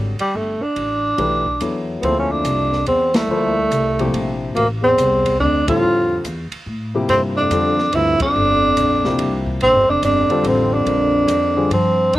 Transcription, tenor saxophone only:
0.20 G3
0.36 A3
0.62 D4
2.01 B3 C4
2.19 C#4
2.32 D4
2.88 C4
3.15 A3
4.55 A#3
4.84 C4
5.40 D4
5.69 F4
7.09 C4
7.37 D4
7.94 E4
8.22 D4
9.62 C4
9.90 D4
10.05 D4
10.48 C4
10.74 D4
11.73 C4

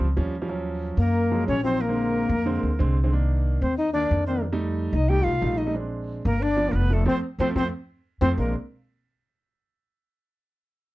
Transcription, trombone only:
0.99 A#3
1.48 C#4
1.64 C4
1.81 A#3
3.62 C4
3.78 D#4
3.93 D4
4.28 C4
4.95 D#4
5.09 G4
5.24 F4
5.58 D#4
6.26 A#3
6.41 D4
6.69 A#3
6.75 B3
6.92 A3
7.08 C4
7.40 C4
7.56 C4
8.21 C4
8.38 A#3

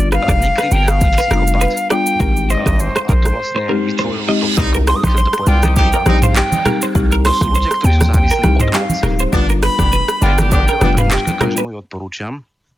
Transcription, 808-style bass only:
Already playing: G1
0.28 F1
0.71 G1
1.31 F1
2.20 G#1
2.66 G#1
3.09 A#1
4.58 C2
5.03 A#1
5.47 C2
6.06 A#1
6.95 C2
7.41 C2
7.84 D#2
8.44 C2
9.03 D1
9.33 G1
9.79 F1
10.22 G1
10.81 F1

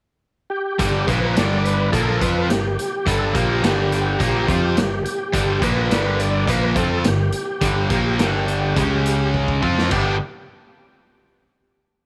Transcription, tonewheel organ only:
0.50 G4
1.07 B4
1.36 D5
1.64 B4
1.92 A4
2.21 B4
2.49 G4
3.06 A4
3.35 G4
3.65 G4
5.05 G4
5.63 B4
6.19 D5
6.49 B4
6.78 A4
7.07 G4
9.92 G4

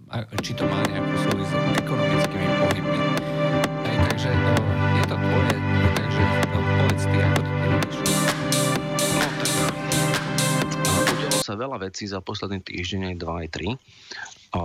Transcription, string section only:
0.38 C3 D#3 G3 D5
4.10 G2 D4 B4
7.83 C3 D#3 D5
9.69 C5

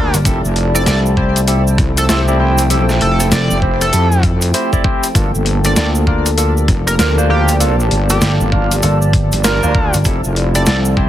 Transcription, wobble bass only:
0.25 F1
0.44 F1
1.78 C2
2.09 C2
2.73 B1
3.01 F1
3.51 F1
3.93 F2
5.15 G1
5.34 G1
6.68 F1
6.99 D2
7.91 G1
8.40 G1
9.32 G1
10.05 F1
10.25 F1

